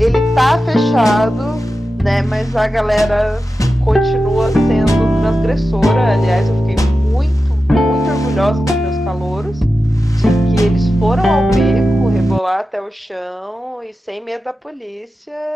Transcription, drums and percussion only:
0.08 brush sweep
1.05 brush sweep, snare, hi-hat pedal
2.01 brush sweep
2.97 brush sweep, snare, hi-hat pedal
3.60 snare
3.91 brush sweep
4.87 brush sweep, snare, hi-hat pedal
5.82 brush sweep, snare
6.77 brush sweep, snare, hi-hat pedal
7.72 brush sweep
8.67 brush sweep, snare, hi-hat pedal
9.62 brush sweep
10.57 brush sweep, snare, hi-hat pedal
11.52 brush sweep, snare

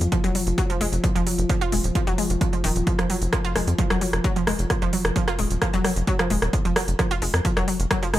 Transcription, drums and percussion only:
0.01 closed hi-hat
0.12 kick, closed hi-hat
0.24 closed hi-hat
0.35 open hi-hat
0.47 closed hi-hat
0.58 kick, closed hi-hat
0.70 closed hi-hat
0.81 open hi-hat
0.93 closed hi-hat
1.04 kick, closed hi-hat
1.16 closed hi-hat
1.27 open hi-hat
1.39 closed hi-hat
1.49 kick, closed hi-hat
1.61 closed hi-hat
1.72 open hi-hat
1.84 closed hi-hat
1.95 kick, closed hi-hat
2.07 closed hi-hat
2.18 open hi-hat
2.30 closed hi-hat
2.41 kick, closed hi-hat
2.53 closed hi-hat
2.64 open hi-hat
2.76 closed hi-hat
2.87 kick, closed hi-hat
2.99 cross-stick, closed hi-hat
3.10 open hi-hat
3.22 closed hi-hat
3.33 kick, cross-stick, closed hi-hat
3.45 closed hi-hat
3.56 cross-stick, open hi-hat
3.68 closed hi-hat
3.79 kick, closed hi-hat
3.90 cross-stick, closed hi-hat
4.01 open hi-hat
4.13 cross-stick, closed hi-hat
4.24 kick, closed hi-hat
4.36 closed hi-hat
4.47 cross-stick, open hi-hat
4.59 closed hi-hat
4.70 kick, cross-stick, closed hi-hat
4.82 closed hi-hat
4.93 open hi-hat
5.05 cross-stick, closed hi-hat
5.16 kick, closed hi-hat
5.28 cross-stick, closed hi-hat
5.39 open hi-hat
5.51 closed hi-hat
5.62 kick, cross-stick, closed hi-hat
5.74 closed hi-hat
5.84 cross-stick, open hi-hat
5.96 closed hi-hat
6.07 kick, closed hi-hat
6.19 cross-stick, closed hi-hat
6.30 open hi-hat
6.42 cross-stick, closed hi-hat
6.53 kick, closed hi-hat
6.65 closed hi-hat
6.76 cross-stick, open hi-hat
6.88 closed hi-hat
6.99 kick, cross-stick, closed hi-hat
7.11 closed hi-hat
7.22 open hi-hat
7.34 cross-stick, closed hi-hat
7.45 kick, closed hi-hat
7.57 cross-stick, closed hi-hat
7.68 open hi-hat
7.80 closed hi-hat
7.91 kick, cross-stick, closed hi-hat
8.03 closed hi-hat
8.14 cross-stick, open hi-hat

